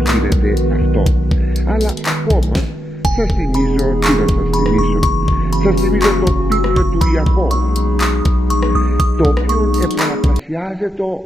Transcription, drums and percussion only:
0.07 clap, closed hi-hat
0.32 kick, closed hi-hat
0.57 closed hi-hat
1.06 kick, closed hi-hat
1.31 kick
1.56 closed hi-hat
1.81 closed hi-hat, open hi-hat
1.89 closed hi-hat
1.97 closed hi-hat
2.05 clap, closed hi-hat
2.30 kick, closed hi-hat
2.43 closed hi-hat
2.55 kick, snare
3.05 kick, closed hi-hat
3.30 kick
3.54 closed hi-hat
3.79 closed hi-hat
4.04 clap, closed hi-hat
4.29 kick, closed hi-hat
4.54 closed hi-hat
4.66 cross-stick
5.03 kick, closed hi-hat
5.28 kick
5.53 closed hi-hat
5.77 open hi-hat
6.02 clap, closed hi-hat
6.27 kick, closed hi-hat
6.52 closed hi-hat
6.64 cross-stick
6.76 kick
7.01 kick, closed hi-hat
7.26 kick
7.51 closed hi-hat
7.76 closed hi-hat
8.01 clap, closed hi-hat
8.25 kick, closed hi-hat
8.50 closed hi-hat
8.62 cross-stick
9.00 kick, closed hi-hat
9.25 kick
9.37 cross-stick
9.49 closed hi-hat
9.74 closed hi-hat, open hi-hat
9.82 closed hi-hat
9.91 closed hi-hat
9.99 clap, closed hi-hat
10.24 kick, closed hi-hat
10.36 closed hi-hat

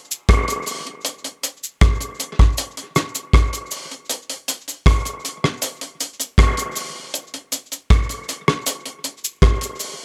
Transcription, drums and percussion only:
0.11 cabasa
0.29 kick, cross-stick, closed hi-hat
0.48 closed hi-hat, cabasa
0.66 open hi-hat, cabasa
0.87 closed hi-hat
1.05 closed hi-hat, cabasa
1.24 closed hi-hat
1.43 closed hi-hat, cabasa
1.64 cabasa
1.81 kick, cross-stick, closed hi-hat
2.01 closed hi-hat, cabasa
2.20 closed hi-hat, cabasa
2.39 kick, cross-stick, closed hi-hat
2.58 closed hi-hat, cabasa
2.77 closed hi-hat
2.96 cross-stick, closed hi-hat, cabasa
3.15 closed hi-hat, cabasa
3.33 kick, cross-stick, closed hi-hat
3.53 closed hi-hat, cabasa
3.71 open hi-hat, cabasa
3.91 closed hi-hat
4.10 closed hi-hat, cabasa
4.30 closed hi-hat
4.48 closed hi-hat, cabasa
4.68 closed hi-hat, cabasa
4.86 kick, cross-stick, closed hi-hat
5.05 closed hi-hat, cabasa
5.25 closed hi-hat, cabasa
5.44 cross-stick
5.62 closed hi-hat, cabasa
5.81 closed hi-hat
6.00 closed hi-hat, cabasa
6.20 closed hi-hat, cabasa
6.38 kick, cross-stick, closed hi-hat
6.57 closed hi-hat, cabasa
6.75 open hi-hat, cabasa
7.14 closed hi-hat, cabasa
7.34 closed hi-hat
7.52 closed hi-hat, cabasa
7.72 closed hi-hat, cabasa
7.90 kick, cross-stick, closed hi-hat
8.09 closed hi-hat, cabasa
8.29 closed hi-hat, cabasa
8.48 cross-stick
8.66 closed hi-hat, cabasa
8.86 closed hi-hat
9.04 closed hi-hat, cabasa
9.24 cabasa
9.42 kick, cross-stick, closed hi-hat
9.61 closed hi-hat, cabasa
9.79 open hi-hat, cabasa

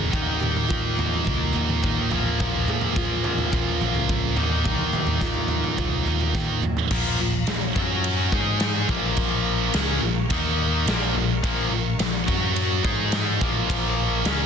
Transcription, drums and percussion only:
0.13 kick, floor tom
0.43 mid tom
0.57 floor tom
0.70 kick
0.99 floor tom
1.14 floor tom
1.27 kick, floor tom
1.56 floor tom
1.70 mid tom
1.84 kick
2.11 floor tom
2.40 kick, floor tom
2.68 mid tom
2.81 floor tom
2.96 kick
3.24 floor tom
3.38 floor tom
3.52 kick, floor tom
3.81 floor tom
3.95 mid tom
4.09 kick
4.37 floor tom
4.64 kick, floor tom
4.93 floor tom, mid tom
5.07 floor tom
5.21 kick, snare
5.34 floor tom
5.48 floor tom
5.64 floor tom
5.78 kick, floor tom
6.07 floor tom
6.21 mid tom
6.35 kick, snare
6.63 mid tom
6.77 floor tom
6.91 kick, crash
7.47 snare, ride bell
7.76 kick
8.04 ride bell
8.32 kick
8.60 snare, ride bell
8.89 kick
9.17 kick, ride bell
9.74 snare, ride bell
10.30 kick, ride bell
10.88 snare, ride bell
11.44 kick, ride bell
11.99 snare, ride bell
12.28 kick
12.56 ride bell
12.85 kick
13.12 snare, ride bell
13.41 kick
13.70 kick, ride bell
14.25 snare, ride bell

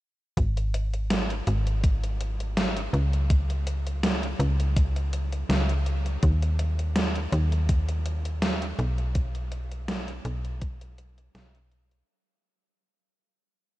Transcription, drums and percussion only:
0.37 kick, closed hi-hat
0.57 closed hi-hat
0.74 closed hi-hat
0.94 closed hi-hat
1.10 snare, closed hi-hat
1.30 closed hi-hat
1.47 closed hi-hat
1.67 closed hi-hat
1.84 kick, closed hi-hat
2.03 closed hi-hat
2.21 closed hi-hat
2.40 closed hi-hat
2.57 snare, closed hi-hat
2.77 closed hi-hat
2.94 closed hi-hat
3.13 closed hi-hat
3.30 kick, closed hi-hat
3.50 closed hi-hat
3.67 closed hi-hat
3.87 closed hi-hat
4.03 snare, closed hi-hat
4.23 closed hi-hat
4.40 closed hi-hat
4.60 closed hi-hat
4.76 kick, closed hi-hat
4.96 closed hi-hat
5.13 closed hi-hat
5.32 closed hi-hat
5.50 snare, closed hi-hat
5.69 closed hi-hat
5.86 closed hi-hat
6.06 closed hi-hat
6.23 kick, closed hi-hat
6.42 closed hi-hat
6.59 closed hi-hat
6.79 closed hi-hat
6.96 snare, closed hi-hat
7.15 closed hi-hat
7.32 closed hi-hat
7.52 closed hi-hat
7.69 kick, closed hi-hat
7.89 closed hi-hat
8.06 closed hi-hat
8.25 closed hi-hat
8.42 snare, closed hi-hat
8.62 closed hi-hat
8.79 closed hi-hat
8.98 closed hi-hat
9.15 kick, closed hi-hat
9.35 closed hi-hat
9.52 closed hi-hat
9.72 closed hi-hat
9.88 snare, closed hi-hat
10.08 closed hi-hat
10.25 closed hi-hat
10.45 closed hi-hat
10.61 kick, closed hi-hat
10.81 closed hi-hat
10.98 closed hi-hat
11.18 closed hi-hat
11.35 snare, closed hi-hat
11.55 closed hi-hat
11.72 closed hi-hat
11.91 closed hi-hat

